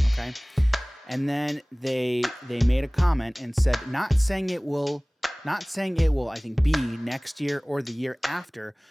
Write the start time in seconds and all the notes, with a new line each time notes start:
0.35 closed hi-hat
0.58 kick
0.73 finger snap, closed hi-hat
1.11 closed hi-hat
1.48 closed hi-hat
1.87 closed hi-hat
2.23 finger snap, closed hi-hat
2.61 kick, closed hi-hat
2.98 kick, closed hi-hat
3.36 closed hi-hat
3.58 kick
3.73 finger snap, closed hi-hat
4.11 kick, closed hi-hat
4.48 closed hi-hat
4.87 closed hi-hat
5.23 finger snap, closed hi-hat
5.61 closed hi-hat
5.98 kick, closed hi-hat
6.36 closed hi-hat
6.58 kick
6.74 finger snap, closed hi-hat
7.11 closed hi-hat
7.48 closed hi-hat
7.87 closed hi-hat
8.23 finger snap, closed hi-hat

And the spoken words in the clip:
Okay. And then they they made a comment and said, not saying it will not saying it will, I think, be next year or the year after,